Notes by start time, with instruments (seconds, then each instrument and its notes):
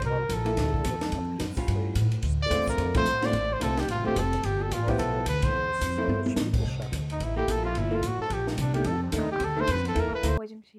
0.02 upright bass C2, trumpet A#4, kick, ride
0.29 upright bass A#1, kick, hi-hat pedal, ride
0.34 trumpet A4
0.45 hollow-body jazz guitar A#3 E4 A4, ride
0.57 upright bass D2, kick, snare, ride
0.74 kick
0.84 upright bass E2, kick, hi-hat pedal, ride
1.01 snare, ride
1.12 upright bass F2, kick, ride
1.40 upright bass F#2, kick, snare, hi-hat pedal, ride
1.57 hollow-body jazz guitar G3 C#4 F4, muted upright bass stroke, kick, ride
1.68 upright bass G2, kick, ride
1.95 upright bass A2, kick, hi-hat pedal, ride
2.12 ride
2.23 upright bass D2, kick, ride
2.42 trumpet D5
2.50 upright bass E2, hollow-body jazz guitar D3 A3 C4 F4, kick, hi-hat pedal, ride
2.67 trumpet A#4, kick, ride
2.78 upright bass F2, kick, ride
2.94 hollow-body jazz guitar D3 A3 C4 F4, trumpet C5, kick, ride
3.05 upright bass A2, hi-hat pedal
3.22 hollow-body jazz guitar D3 A3 C4 F4, trumpet D5, snare, ride
3.33 upright bass A1, kick, ride
3.53 trumpet C5
3.60 upright bass C2, hollow-body jazz guitar D3 A3 C4 F4, trumpet A4, kick, hi-hat pedal, ride
3.77 trumpet G4, snare, ride
3.88 upright bass A1, trumpet F4, kick, ride
3.97 upright bass F1
4.05 upright bass D1, hollow-body jazz guitar D3 A3 C4 F4, trumpet G4
4.16 upright bass F1, trumpet A4, kick, hi-hat pedal, ride
4.33 ride
4.43 upright bass G1, trumpet G4, kick, ride
4.62 trumpet A4
4.71 upright bass A1, trumpet F4, kick, hi-hat pedal, ride
4.87 hollow-body jazz guitar F3 B3 E4, trumpet G4, kick, ride
4.99 upright bass B1, trumpet A4, kick, ride
5.26 upright bass D2, trumpet B4, kick, hi-hat pedal, ride
5.42 trumpet C5, kick, ride
5.53 upright bass E2
5.81 upright bass F2, kick, hi-hat pedal, ride
5.98 hollow-body jazz guitar A#3 E4 A4
6.08 upright bass G2, high tom
6.26 high tom
6.36 upright bass A2, snare, hi-hat pedal
6.54 kick, crash
6.65 upright bass C2, kick
6.82 ride
6.92 upright bass D2, kick, hi-hat pedal, ride
7.10 trumpet D#4, ride
7.20 upright bass A1, trumpet E4, kick, ride
7.36 hollow-body jazz guitar A#3 E4 A4, trumpet G4
7.48 upright bass A#1, trumpet A4, kick, hi-hat pedal, ride
7.65 trumpet F4
7.75 upright bass G1, kick, ride
7.79 trumpet E4
7.91 hollow-body jazz guitar A#3 E4 A4
7.95 trumpet F4
8.03 upright bass A1, kick, hi-hat pedal, ride
8.07 trumpet F#4
8.19 trumpet A4, muted upright bass stroke
8.30 upright bass A#1, trumpet G4, kick, ride
8.47 trumpet A#3, snare
8.58 upright bass C2, trumpet D4, kick, hi-hat pedal, ride
8.74 hollow-body jazz guitar D#3 A3 D4, trumpet G4, ride
8.84 upright bass F2, trumpet A4, kick, ride
9.03 trumpet C4
9.12 upright bass D#2, hollow-body jazz guitar D#3 A3 D4, kick, hi-hat pedal, ride
9.17 trumpet D#4
9.32 trumpet G4
9.40 upright bass D2, kick, ride
9.44 trumpet A4
9.56 hollow-body jazz guitar D#3 A3 D4
9.61 trumpet C5
9.67 upright bass F2, kick, hi-hat pedal, ride
9.72 trumpet B4
9.85 trumpet A4, ride
9.95 upright bass E2, hollow-body jazz guitar A#3 E4 A4, kick, ride
10.00 trumpet A#4
10.12 trumpet B4, muted upright bass stroke
10.23 upright bass D2, hollow-body jazz guitar A#3 E4 A4, kick, hi-hat pedal, ride
10.28 trumpet C5